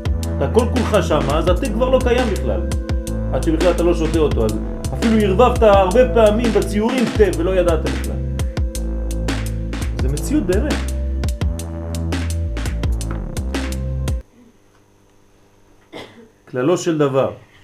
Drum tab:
HH |----x-------x-------x-------x---|----x-------x-------x-------x---|----x-------x-------x-------x---|----x-------x-------x-------x---|
SH |--------------------------------|--x-----------------------------|--------------------------------|--x-----------------------------|
SD |----------------o-o-------o-o---|----------------o-o-------------|----------------o-o-------o-----|----------------o-o-------------|
T1 |--------------------------------|--------------------------------|--------------------------------|--------------------------------|
BD |o---------------------------o---|o-----------o---------------o---|o---------------------------o---|o-----------o---------------o---|

HH |----x-------x-------x-x-----x---|----x-------x-------x-------x---|----x-------x-------x-------x---|----x-------x-------x--------x--|
SH |------------------------------x-|--x-----------------------------|--------------------------------|--x-----------------------------|
SD |----------------o-o-------o-o-o-|----------------o-o-------------|----------------o-o-------o-o---|----------------o-o-------------|
T1 |--------------------------o-----|--------------------------------|--------------------------------|--------------------------------|
BD |o-------------------------------|o-----------o---------------o---|o---------------------------o---|o-----------o---------------o---|

HH |----x-------x-------x-------x---|----x-------x-------x-------x---|
SH |--------------------------------|--x-----------------------------|
SD |----------------o-o-------o-o---|----------------o-o-------------|
T1 |--------------------------------|--------------------------------|
BD |o---------------------------o---|o-----------o---------------o---|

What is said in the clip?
אתה כל כולך שם, אז התה כבר לא קיים בכלל. עד שבכלל אתה לא שותה אותו, אז אפילו הרבבת הרבה פעמים בציורים תה ולא ידעת בכלל. זה מציאות באמת. כללו של דבר,